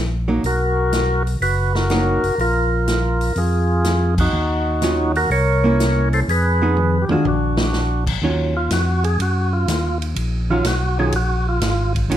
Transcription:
Already playing: tonewheel organ A#1
0.28 hollow-body jazz guitar F#3 A#3 D#4
0.43 tonewheel organ B1 F#4 A#4, open hi-hat
0.93 snare, closed hi-hat
1.27 open hi-hat
1.41 tonewheel organ F#1 F#4 B4, open hi-hat
1.75 tonewheel organ F#4 A#4, snare
1.90 hollow-body jazz guitar F#3 A#3 D#4, snare, closed hi-hat
2.23 tonewheel organ F#1, open hi-hat
2.38 tonewheel organ A#1 F4 A#4, open hi-hat
2.88 snare, closed hi-hat
3.21 open hi-hat
3.36 tonewheel organ F2 F4 G#4, open hi-hat
3.84 snare, closed hi-hat
4.18 tonewheel organ D#4 F#4, kick, crash
4.33 tonewheel organ D#2
4.82 hollow-body jazz guitar D#3 F#3 C#4 F4, snare, closed hi-hat
5.15 tonewheel organ F#4 A#4, open hi-hat
5.29 tonewheel organ C2 A#4 C#5, open hi-hat
5.64 hollow-body jazz guitar A#3 C#4 E4
5.80 snare, closed hi-hat
6.13 tonewheel organ A4 C5, open hi-hat
6.28 tonewheel organ F2 G#4 B4, open hi-hat
6.62 hollow-body jazz guitar F3 B3 D#4 G#4
6.77 mid tom
7.02 tonewheel organ G4
7.09 tonewheel organ F2 F4 G#4, hollow-body jazz guitar G#3 D4 F#4, mid tom
7.24 tonewheel organ A#1 D4, floor tom
7.28 tonewheel organ F#4
7.57 snare
7.73 snare
8.07 kick, crash
8.22 tonewheel organ D#2, hollow-body jazz guitar D#3 F#3 C#4 F4
8.57 tonewheel organ F4
8.70 tonewheel organ F2 F#4, snare, hi-hat pedal, ride
9.04 tonewheel organ G#4, ride
9.19 tonewheel organ F#2 F#4, ride
9.53 tonewheel organ F4
9.67 tonewheel organ D#2, snare, hi-hat pedal, ride
10.02 ride
10.16 tonewheel organ A#1, ride
10.50 hollow-body jazz guitar D#3 F#3 C#4 F4, tonewheel organ F4
10.64 tonewheel organ B1 F#4, snare, hi-hat pedal, ride
10.99 hollow-body jazz guitar D#3 F#3 C#4 F4, tonewheel organ G#4
11.12 tonewheel organ A#1 F#4, ride
11.49 tonewheel organ F4
11.61 tonewheel organ G#1, snare, hi-hat pedal, ride
11.95 kick, ride
12.09 tonewheel organ A#1, hollow-body jazz guitar D#3 F#3 C#4 F4, ride

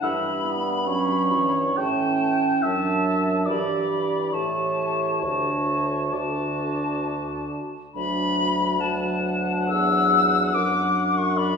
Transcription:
0.02 bassoon G2, french horn G3, clarinet E4, oboe E5, flute B5
0.44 clarinet B3
0.86 french horn F#3, clarinet C#4, oboe C#5
1.31 french horn E3
1.77 bassoon A2, french horn E3, clarinet C#4, oboe G5, flute A5
2.63 bassoon F#2, french horn F#3, clarinet D4, oboe E5, flute A5
3.46 bassoon G2, french horn E3, clarinet G4, oboe D5, flute B5
4.32 bassoon A2, french horn E3, clarinet G4, oboe C#5, flute A5
5.22 bassoon D2, french horn D3, clarinet F#4, oboe C#5, flute A5
6.13 french horn D3, clarinet F#4, oboe D5, flute A5
7.94 bassoon D2, french horn F#3, clarinet D4, flute B5
8.79 french horn F#3, clarinet D4, oboe F#5, flute A5
9.69 bassoon E2, flute E6
10.53 bassoon F#2, french horn F#3, clarinet D4, flute D6
11.18 flute C#6
11.37 oboe D5, flute B5

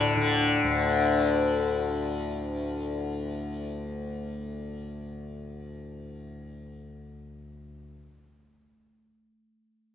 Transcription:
Already playing: tanpura D2 A2 D3, sitar D4
0.16 tanpura D3
0.64 tanpura D2

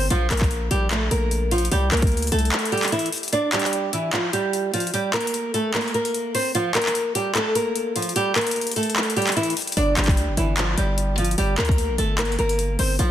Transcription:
0.10 808-style bass A#1, nylon-string guitar F3 F4, closed hi-hat
0.31 808-style bass A#1, nylon-string guitar A#3 A#4, clap, closed hi-hat
0.37 clap, closed hi-hat
0.41 kick, closed hi-hat
0.51 closed hi-hat
0.71 808-style bass A#1, nylon-string guitar G3 G4, closed hi-hat
0.91 nylon-string guitar A3 A4, clap, closed hi-hat
1.11 808-style bass A#1, nylon-string guitar A#3 A#4, closed hi-hat
1.31 closed hi-hat
1.51 nylon-string guitar F3 F4, closed hi-hat
1.58 closed hi-hat
1.65 closed hi-hat
1.72 808-style bass C2, nylon-string guitar G3 G4, closed hi-hat
1.92 808-style bass C2, nylon-string guitar A#3 A#4, clap, closed hi-hat
1.97 closed hi-hat
2.02 kick, closed hi-hat
2.07 closed hi-hat
2.12 808-style bass D2, closed hi-hat
2.17 closed hi-hat
2.22 closed hi-hat
2.27 closed hi-hat
2.32 808-style bass C2, nylon-string guitar A3 A4, closed hi-hat
2.39 closed hi-hat
2.45 closed hi-hat
2.52 clap, closed hi-hat
2.59 closed hi-hat
2.65 closed hi-hat
2.72 nylon-string guitar G3 G4, closed hi-hat
2.78 closed hi-hat
2.83 clap, closed hi-hat
2.88 closed hi-hat
2.92 nylon-string guitar E3 E4, closed hi-hat
2.99 closed hi-hat
3.06 closed hi-hat
3.12 closed hi-hat, open hi-hat
3.18 closed hi-hat
3.23 closed hi-hat
3.28 closed hi-hat
3.33 nylon-string guitar D4 D5, closed hi-hat
3.53 nylon-string guitar G3 G4, clap, closed hi-hat
3.59 clap, closed hi-hat
3.66 closed hi-hat
3.73 closed hi-hat
3.93 nylon-string guitar E3 E4, closed hi-hat
4.13 nylon-string guitar F3 F4, clap, closed hi-hat
4.33 nylon-string guitar G3 G4, closed hi-hat
4.53 closed hi-hat
4.74 nylon-string guitar F3 F4, closed hi-hat
4.80 closed hi-hat
4.87 closed hi-hat
4.94 nylon-string guitar G3 G4, closed hi-hat
5.14 nylon-string guitar A#3 A#4, clap, closed hi-hat
5.21 closed hi-hat
5.27 closed hi-hat
5.34 closed hi-hat
5.54 nylon-string guitar A3 A4, closed hi-hat
5.74 nylon-string guitar A#3 A#4, clap, closed hi-hat
5.81 closed hi-hat
5.88 closed hi-hat
5.94 nylon-string guitar A#3 A#4, closed hi-hat
6.05 closed hi-hat
6.14 closed hi-hat
6.35 nylon-string guitar C4 C5, open hi-hat
6.55 nylon-string guitar F3 F4, closed hi-hat
6.75 nylon-string guitar A#3 A#4, clap, closed hi-hat
6.82 clap, closed hi-hat
6.88 closed hi-hat
6.95 closed hi-hat
7.15 nylon-string guitar G3 G4, closed hi-hat
7.35 nylon-string guitar A3 A4, clap, closed hi-hat
7.55 nylon-string guitar A#3 A#4, closed hi-hat
7.76 closed hi-hat
7.96 nylon-string guitar F3 F4, closed hi-hat
8.02 closed hi-hat
8.09 closed hi-hat
8.16 nylon-string guitar G3 G4, closed hi-hat
8.36 nylon-string guitar A#3 A#4, clap, closed hi-hat
8.41 closed hi-hat
8.47 closed hi-hat
8.51 closed hi-hat
8.56 closed hi-hat
8.61 closed hi-hat
8.67 closed hi-hat
8.71 closed hi-hat
8.76 nylon-string guitar A3 A4, closed hi-hat
8.83 closed hi-hat
8.90 closed hi-hat
8.96 clap
9.03 closed hi-hat
9.10 closed hi-hat
9.16 nylon-string guitar G3 G4, closed hi-hat
9.22 closed hi-hat
9.27 clap, closed hi-hat
9.32 closed hi-hat
9.37 nylon-string guitar E3 E4, closed hi-hat
9.43 closed hi-hat
9.50 closed hi-hat
9.57 closed hi-hat, open hi-hat
9.62 closed hi-hat
9.67 closed hi-hat
9.72 closed hi-hat
9.77 808-style bass G1, nylon-string guitar D4 D5, closed hi-hat
9.97 808-style bass G1, nylon-string guitar G3 G4, clap, closed hi-hat
10.04 clap, closed hi-hat
10.08 kick, closed hi-hat
10.17 808-style bass D2, closed hi-hat
10.28 808-style bass G1
10.37 808-style bass G1, nylon-string guitar E3 E4, closed hi-hat
10.57 nylon-string guitar F3 F4, clap, closed hi-hat
10.77 808-style bass G1, nylon-string guitar G3 G4, closed hi-hat
10.98 closed hi-hat
11.18 nylon-string guitar F3 F4, closed hi-hat
11.25 closed hi-hat
11.31 closed hi-hat
11.38 808-style bass G1, nylon-string guitar G3 G4, closed hi-hat
11.58 808-style bass D2, nylon-string guitar A#3 A#4, clap, closed hi-hat
11.65 closed hi-hat
11.69 kick, closed hi-hat
11.78 closed hi-hat
11.89 808-style bass A#1
11.98 808-style bass G1, nylon-string guitar A3 A4, closed hi-hat
12.18 nylon-string guitar A#3 A#4, clap, closed hi-hat
12.25 closed hi-hat
12.32 closed hi-hat
12.39 808-style bass G1, nylon-string guitar A#3 A#4, closed hi-hat
12.49 closed hi-hat
12.59 closed hi-hat
12.79 808-style bass G1, nylon-string guitar C4 C5, open hi-hat
12.99 808-style bass A#1, nylon-string guitar F3 F4, closed hi-hat

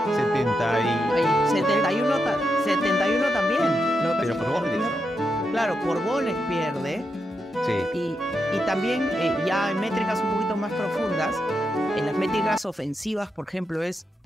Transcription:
0.04 steel-string acoustic guitar E3 G#3 B3 E4, tenor saxophone G#3, accordion G#4, tin whistle G#5
0.18 tenor saxophone G#3
0.30 tenor saxophone G#3
0.43 tenor saxophone B3, accordion B4, tin whistle B5
0.68 steel-string acoustic guitar G#3 B3 E4, tenor saxophone A3, accordion A4, tin whistle A5
0.82 steel-string acoustic guitar E3 G#3 B3 E4, tenor saxophone G#3, accordion G#4, tin whistle G#5
1.07 steel-string acoustic guitar G#3 B3 E4, tenor saxophone B3, accordion B4, tin whistle B5
1.22 steel-string acoustic guitar D2 A2 D3 A3 D4 F#4, tenor saxophone A3, accordion A4, tin whistle A5
1.47 steel-string acoustic guitar D3 A3 D4 F#4, tenor saxophone B3, accordion B4, tin whistle B5
1.60 steel-string acoustic guitar D3 A3 D4 F#4, tenor saxophone C#4, accordion C#5, tin whistle C#6
1.87 tenor saxophone D4, accordion D5, tin whistle D6
2.01 tenor saxophone D4, accordion D5, tin whistle D6
2.15 tenor saxophone E4
2.26 steel-string acoustic guitar D3 A3 D4 F#4, tenor saxophone D4, tin whistle D6
2.37 steel-string acoustic guitar D3, accordion D5
2.41 steel-string acoustic guitar A3 D4 F#4, tenor saxophone C#4, accordion C#5, tin whistle C#6
2.65 steel-string acoustic guitar D3 A3 D4 F#4, tenor saxophone C#4, accordion C#5, tin whistle C#6
2.80 steel-string acoustic guitar B3 D4 F#4 B4, tenor saxophone D4, accordion D5, tin whistle D6
3.05 steel-string acoustic guitar D4 F#4 B4
3.18 steel-string acoustic guitar B3 D4 F#4 B4, tenor saxophone D4, accordion D5, tin whistle D6
3.46 tenor saxophone D4
3.59 steel-string acoustic guitar E3 G#3 B3 E4, tenor saxophone E4, accordion E5, tin whistle E6
3.84 steel-string acoustic guitar G#3 B3 E4
3.99 steel-string acoustic guitar E3 G#3 B3 E4
4.24 steel-string acoustic guitar G#3 B3 E4
4.37 steel-string acoustic guitar E3 A3 B3 E4, tenor saxophone B3, accordion B4
4.62 steel-string acoustic guitar A3 B3 E4, tenor saxophone D4, accordion D5
4.76 steel-string acoustic guitar E3 A3 B3 E4, tenor saxophone C#4, accordion C#5
5.02 tenor saxophone B3, accordion B4
5.16 steel-string acoustic guitar D2 A2 D3 A3 D4 F#4, tenor saxophone A3, accordion A4
5.40 tenor saxophone F#3, steel-string acoustic guitar A3 D4 F#4, accordion F#4
5.44 steel-string acoustic guitar D3
5.56 steel-string acoustic guitar D3 A3 D4 F#4, tenor saxophone G#3, accordion G#4
5.80 steel-string acoustic guitar D3 A3 D4 F#4, tenor saxophone F#3, accordion F#4
5.94 steel-string acoustic guitar E3 A3 B3 E4, tenor saxophone A3, accordion A4
6.20 steel-string acoustic guitar A3 B3 E4
6.35 steel-string acoustic guitar E3 A3 B3 E4
6.74 steel-string acoustic guitar F#3 A3 C#4 F#4
6.99 steel-string acoustic guitar A3 C#4 F#4
7.13 steel-string acoustic guitar F#3 A3 C#4 F#4
7.38 steel-string acoustic guitar A3 C#4 F#4
7.53 steel-string acoustic guitar E3 A3 B3 E4, tenor saxophone B3, accordion B4
7.79 steel-string acoustic guitar A3 B3 E4
7.93 steel-string acoustic guitar E3 A3 B3 E4
8.19 tenor saxophone C#4, accordion C#5
8.32 steel-string acoustic guitar D2 A2 D3 A3 D4 F#4, tenor saxophone D4, accordion D5
8.57 steel-string acoustic guitar D3 A3 D4 F#4, tenor saxophone E4, accordion E5
8.71 steel-string acoustic guitar D3 A3 D4 F#4, tenor saxophone F#4, accordion F#5
8.95 steel-string acoustic guitar D3 A3 D4 F#4, tenor saxophone D4, accordion D5
9.11 steel-string acoustic guitar E3 A3 B3 E4, tenor saxophone E4, accordion E5
9.34 steel-string acoustic guitar A3 B3 E4, tenor saxophone D4, accordion D5
9.50 steel-string acoustic guitar E3 A3 B3 E4, tenor saxophone C#4, accordion C#5
9.76 tenor saxophone B3, accordion B4
9.90 steel-string acoustic guitar F#3 A3 C#4 F#4, tenor saxophone A3, accordion A4
10.16 steel-string acoustic guitar A3 C#4 F#4
10.30 steel-string acoustic guitar F#3 A3 C#4 F#4
10.55 steel-string acoustic guitar A3 C#4 F#4
10.69 steel-string acoustic guitar E3 A3 B3 E4, tenor saxophone B3, accordion B4
10.94 steel-string acoustic guitar A3 B3 E4, tenor saxophone D4, accordion D5
11.08 steel-string acoustic guitar E3 A3 B3 E4, tenor saxophone C#4, accordion C#5
11.33 tenor saxophone B3, accordion B4
11.47 steel-string acoustic guitar D2 A2 D3 A3 D4 F#4, tenor saxophone A3, accordion A4
11.73 steel-string acoustic guitar D3 A3 D4 F#4, tenor saxophone F#3, accordion F#4
11.87 steel-string acoustic guitar D3 A3 D4 F#4, tenor saxophone G#3, accordion G#4
12.12 steel-string acoustic guitar D3 A3 D4 F#4, tenor saxophone F#3, accordion F#4
12.27 steel-string acoustic guitar E3 A3 B3 E4, tenor saxophone A3, accordion A4
12.52 steel-string acoustic guitar A3 B3 E4

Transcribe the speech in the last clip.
70 y... 71, 71 también. Lo Pero por goles, Claro, por goles pierde. Sí. Y, y también eh, ya en métricas un poquito más profundas, en las métricas ofensivas, por ejemplo, es